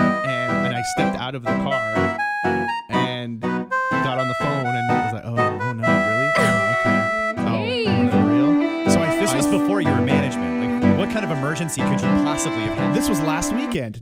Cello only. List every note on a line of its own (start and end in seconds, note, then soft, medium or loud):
6.34 6.73 G4 medium
6.71 6.85 F#4 medium
6.84 7.09 G4 medium
7.10 7.35 A3 medium
7.33 7.85 B3 medium
7.86 8.13 B3 medium
8.11 8.62 D4 loud
8.61 9.37 E4 loud
9.35 9.81 D4 medium
9.82 10.29 B3 medium
10.33 11.27 B3 medium
12.03 12.28 D4 medium
12.27 12.78 E4 medium
12.77 13.53 D4 medium
13.51 13.74 B3 medium